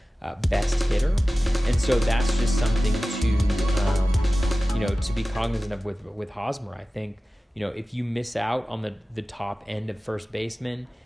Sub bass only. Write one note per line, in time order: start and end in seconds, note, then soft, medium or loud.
0.44 1.45 E1 loud
1.46 1.82 E1 medium
1.92 2.93 E1 loud
3.21 3.38 B1 medium
3.40 4.41 F#1 loud
4.42 4.78 F#1 medium
4.88 5.89 F#1 loud
6.17 6.34 C#2 loud